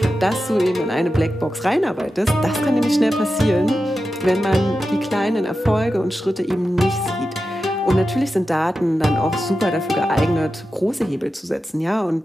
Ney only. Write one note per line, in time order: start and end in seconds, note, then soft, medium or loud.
0.04 0.33 A#4 medium
0.31 0.61 C5 medium
0.59 0.73 A#4 medium
0.75 1.96 A#4 medium
2.27 2.58 D#5 medium
2.56 2.83 D5 medium
2.84 3.14 D5 medium
3.13 3.42 D#5 medium
3.40 3.68 D5 medium
3.68 3.98 C5 medium
3.96 4.55 A#4 medium
4.54 4.81 C5 medium
4.81 5.08 D5 medium
5.10 5.59 A#4 medium
5.59 5.72 B4 medium
5.72 5.86 A#4 medium
5.86 5.99 B4 medium
5.99 6.46 A#4 medium
6.79 7.08 G5 medium
7.07 7.34 F5 medium
7.35 7.61 F5 medium
7.64 7.90 G5 medium
7.93 8.18 F5 medium
9.04 9.35 G5 medium
9.33 9.61 F5 medium
9.62 9.90 F5 medium
9.89 10.18 G5 medium
10.17 10.45 F5 medium